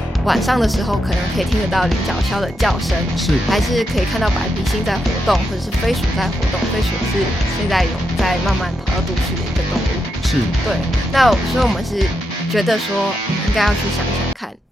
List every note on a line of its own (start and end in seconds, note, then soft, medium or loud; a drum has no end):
0.00 0.11 E1 medium
0.15 0.31 E1 loud
0.15 kick medium
0.35 0.50 E1 medium
0.35 snare loud
0.35 china medium
0.54 0.70 D2 medium
0.64 kick medium
0.74 0.90 E1 medium
0.74 kick medium
0.74 snare medium
0.93 1.09 B1 medium
0.93 floor tom medium
1.12 1.31 E1 medium
1.12 1.30 E2 loud
1.12 kick loud
1.12 open hi-hat medium
1.31 1.42 E1 medium
1.31 1.41 E2 medium
1.42 1.52 E1 medium
1.42 1.52 E2 medium
1.52 1.61 G1 medium
1.52 1.61 G2 loud
1.52 kick loud
1.52 open hi-hat medium
1.62 1.72 E1 medium
1.62 1.72 E2 medium
1.73 1.82 E1 medium
1.73 1.81 E2 medium
1.82 1.91 E1 medium
1.82 1.90 E2 medium
1.91 2.19 E1 medium
1.91 2.20 E2 medium
1.91 kick loud
1.91 snare loud
1.91 open hi-hat medium
2.21 2.30 C2 loud
2.21 2.31 C3 loud
2.21 kick loud
2.30 2.49 E1 medium
2.30 2.47 E2 medium
2.30 open hi-hat medium
2.60 2.70 E1 medium
2.60 2.69 E2 medium
2.60 kick loud
2.70 2.79 E1 medium
2.70 2.78 E2 medium
2.70 kick medium
2.70 open hi-hat soft
2.79 2.90 E1 medium
2.79 2.89 E2 medium
2.89 2.99 F1 medium
2.89 2.99 F2 loud
2.89 kick loud
2.99 3.09 E1 medium
2.99 3.09 E2 medium
3.09 3.19 E1 medium
3.09 3.18 E2 medium
3.09 open hi-hat medium
3.19 3.29 E1 medium
3.19 3.29 E2 medium
3.29 3.57 G1 medium
3.29 3.58 G2 medium
3.29 kick medium
3.48 snare loud
3.48 open hi-hat medium
3.58 3.68 E1 medium
3.58 3.67 E2 medium
3.58 kick loud
3.68 3.78 E1 medium
3.68 3.77 E2 medium
3.78 muted distorted electric guitar stroke medium
3.78 muted fingered electric bass stroke soft
3.87 3.97 E1 medium
3.87 3.97 E2 medium
3.87 open hi-hat medium
3.97 4.16 G1 medium
3.97 4.16 G2 medium
3.97 kick loud
4.16 4.27 E1 medium
4.16 4.24 E2 medium
4.25 4.46 E1 medium
4.25 4.45 E2 loud
4.25 kick medium
4.25 open hi-hat medium
4.46 4.56 E1 medium
4.46 4.55 E2 medium
4.56 4.66 E1 medium
4.56 4.65 E2 medium
4.66 4.76 G1 medium
4.66 4.75 G2 loud
4.66 kick loud
4.66 open hi-hat medium
4.75 4.86 E1 medium
4.75 4.85 E2 medium
4.86 4.95 E1 medium
4.86 4.94 E2 medium
4.95 5.05 E1 medium
4.95 5.03 E2 medium
5.04 5.33 E1 medium
5.04 5.34 E2 loud
5.04 kick loud
5.04 snare loud
5.04 open hi-hat medium
5.34 5.44 C2 medium
5.34 5.44 C3 loud
5.34 kick loud
5.44 5.63 E1 medium
5.44 5.60 E2 medium
5.44 open hi-hat medium
5.73 5.84 E1 medium
5.73 5.82 E2 medium
5.73 kick loud
5.84 5.93 E1 medium
5.84 5.92 E2 medium
5.84 kick medium
5.84 open hi-hat medium
5.93 6.03 E1 medium
5.93 6.03 E2 medium
6.03 6.13 F1 medium
6.03 6.11 F2 loud
6.03 kick medium
6.12 6.23 E1 medium
6.12 6.20 E2 medium
6.22 6.32 E1 medium
6.22 6.31 E2 medium
6.22 open hi-hat medium
6.32 6.42 E1 medium
6.32 6.42 E2 medium
6.42 6.52 F1 medium
6.42 6.51 F2 medium
6.42 kick loud
6.52 6.80 E1 medium
6.52 6.81 E2 loud
6.62 snare loud
6.62 open hi-hat medium
6.81 7.01 A1 medium
6.81 7.01 A2 medium
6.81 kick loud
7.01 7.11 B1 medium
7.01 7.11 B2 medium
7.01 snare medium
7.11 7.21 G1 medium
7.11 7.19 G2 loud
7.20 7.31 E1 medium
7.20 7.30 E2 medium
7.20 floor tom medium
7.30 7.40 F1 medium
7.30 7.39 F2 medium
7.39 7.59 E1 medium
7.39 7.59 E2 loud
7.39 kick medium
7.39 open hi-hat soft
7.39 crash medium
7.60 7.70 E1 medium
7.60 7.69 E2 medium
7.70 7.80 E1 medium
7.70 7.79 E2 medium
7.79 7.89 G1 medium
7.79 7.88 G2 medium
7.79 kick loud
7.79 open hi-hat medium
7.89 7.99 E1 medium
7.89 7.97 E2 medium
7.98 8.09 E1 medium
7.98 8.08 E2 medium
8.09 8.19 E1 medium
8.09 8.16 E2 medium
8.17 8.47 E1 medium
8.17 8.47 E2 loud
8.17 kick loud
8.17 snare loud
8.17 open hi-hat medium
8.46 8.58 C2 loud
8.46 8.57 C3 loud
8.46 kick loud
8.56 8.77 E1 medium
8.56 8.73 E2 medium
8.56 open hi-hat medium
8.87 8.97 E1 medium
8.87 8.96 E2 medium
8.87 kick loud
8.97 9.07 E1 medium
8.97 9.06 E2 medium
8.97 kick medium
8.97 open hi-hat medium
9.07 9.17 E1 medium
9.07 9.16 E2 medium
9.16 9.27 F1 medium
9.16 9.26 F2 loud
9.16 kick medium
9.26 9.37 E1 medium
9.26 9.35 E2 medium
9.36 9.47 E1 medium
9.36 9.45 E2 medium
9.36 open hi-hat medium
9.46 9.56 E1 medium
9.46 9.56 E2 medium
9.56 9.84 G1 medium
9.56 9.85 G2 loud
9.56 kick medium
9.76 snare loud
9.76 open hi-hat medium
9.86 9.95 E1 medium
9.86 9.95 E2 medium
9.86 kick loud
9.96 10.05 E1 medium
9.96 10.04 E2 medium
10.05 muted distorted electric guitar stroke medium
10.05 muted fingered electric bass stroke soft
10.14 10.24 E1 medium
10.14 10.23 E2 medium
10.14 open hi-hat medium
10.24 10.43 G1 medium
10.24 10.43 G2 loud
10.24 kick loud
10.43 10.54 E1 medium
10.43 10.52 E2 medium
10.53 10.73 E1 medium
10.53 10.71 E2 loud
10.53 kick medium
10.53 open hi-hat soft
10.73 10.83 E1 medium
10.73 10.82 E2 medium
10.84 10.93 E1 medium
10.84 10.93 E2 medium
10.93 11.03 G1 medium
10.93 11.03 G2 loud
10.93 kick loud
10.93 open hi-hat medium
11.03 11.13 E1 medium
11.03 11.12 E2 medium
11.13 11.23 E1 medium
11.13 11.21 E2 medium
11.23 11.32 E1 medium
11.23 11.30 E2 medium
11.31 11.60 E1 loud
11.31 11.61 E2 loud
11.31 kick loud
11.31 snare loud
11.31 open hi-hat medium
11.62 11.71 C2 loud
11.62 11.71 C3 loud
11.62 kick loud
11.71 11.91 E1 medium
11.71 11.88 E2 medium
11.71 open hi-hat medium
12.01 12.11 E1 medium
12.01 12.10 E2 medium
12.01 kick medium
12.11 12.20 E2 medium
12.21 12.31 E2 medium
12.32 12.40 F2 loud
12.41 12.51 E2 medium
12.52 12.60 E2 medium
12.61 12.70 E2 medium
12.71 12.80 F2 loud
12.81 13.09 E2 loud
13.09 13.28 A2 loud
13.29 13.38 B2 medium
13.29 high tom medium
13.39 13.47 G2 loud
13.47 13.57 E2 medium
13.47 kick medium
13.59 13.68 F2 loud
13.67 14.33 E1 medium
13.67 14.33 E2 loud
13.67 kick loud
13.67 crash loud
13.67 china medium
14.07 china medium